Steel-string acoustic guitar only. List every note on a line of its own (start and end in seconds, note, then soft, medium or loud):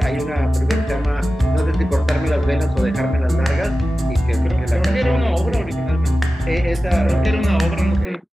0.01 0.18 C3 medium
0.18 0.34 D3 medium
0.36 0.68 C3 medium
0.70 0.80 A3 medium
0.87 1.04 D3 medium
1.22 1.38 F#3 medium
1.39 1.55 C3 medium
1.57 1.72 D3 medium
1.74 1.89 F#3 medium
1.91 2.01 D3 medium
2.08 2.25 C3 medium
2.26 2.41 D3 medium
2.43 2.76 C3 medium
2.78 2.87 G3 medium
2.94 3.11 C3 medium
3.29 3.45 E3 medium
3.46 3.61 B2 medium
3.63 3.79 C3 medium
3.81 3.96 E3 medium
3.99 4.08 C3 medium
4.15 4.32 B2 medium
4.33 4.48 C3 medium
4.50 4.82 B2 medium
4.84 4.94 G3 medium
5.02 5.18 C3 medium
5.37 5.52 E3 medium
5.53 5.69 B2 medium
5.71 5.86 C3 medium
5.88 6.03 E3 medium
6.05 6.15 C3 medium
6.22 6.38 B2 medium
6.40 6.55 C3 medium
6.57 6.89 B2 medium
6.91 7.01 G3 medium
7.09 7.25 C3 medium
7.26 7.41 C4 loud
7.43 7.58 G3 medium
7.60 7.75 E3 medium
7.78 7.93 G3 medium
7.95 8.05 B2 medium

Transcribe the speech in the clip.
hay una película que se llama, no sé si cortarme las venas o dejarme las largas. Y que, creo que, la creo que era una obra originalmente. Eh, esa, creo que era una obra, no sé.